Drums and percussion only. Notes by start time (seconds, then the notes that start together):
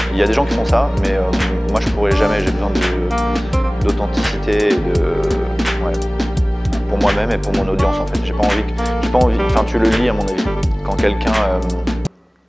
0.26 closed hi-hat
0.33 closed hi-hat
0.51 snare
0.69 kick, closed hi-hat
0.97 kick, closed hi-hat
1.05 snare, closed hi-hat
1.33 snare
1.40 clap, closed hi-hat
1.69 closed hi-hat
1.76 closed hi-hat
1.86 kick, snare, closed hi-hat
2.11 kick, closed hi-hat, crash
2.40 closed hi-hat
2.47 snare, closed hi-hat
2.75 snare
2.82 clap, closed hi-hat
3.11 closed hi-hat
3.18 closed hi-hat
3.35 snare
3.53 kick, closed hi-hat
3.81 kick, closed hi-hat
3.89 snare, closed hi-hat
4.17 snare
4.24 clap, closed hi-hat
4.52 closed hi-hat
4.60 closed hi-hat
4.70 snare
4.95 kick, closed hi-hat
5.23 closed hi-hat
5.31 snare, closed hi-hat
5.59 snare
5.66 clap, closed hi-hat
5.94 closed hi-hat
6.02 closed hi-hat
6.20 snare
6.37 kick, closed hi-hat
6.65 kick, closed hi-hat
6.73 snare, closed hi-hat
7.01 snare
7.08 clap
7.31 closed hi-hat
7.44 closed hi-hat
7.54 snare
7.79 kick, closed hi-hat
8.08 closed hi-hat
8.15 snare, closed hi-hat
8.43 snare
8.50 clap, closed hi-hat
8.78 closed hi-hat
8.86 closed hi-hat
9.03 snare
9.21 kick, closed hi-hat
9.49 kick, closed hi-hat
9.57 snare, closed hi-hat
9.85 snare
9.92 clap, closed hi-hat
10.21 closed hi-hat
10.28 closed hi-hat
10.38 snare
10.63 kick, closed hi-hat
10.91 closed hi-hat
10.99 snare, closed hi-hat
11.27 snare
11.34 clap, closed hi-hat
11.62 closed hi-hat
11.70 closed hi-hat
11.87 snare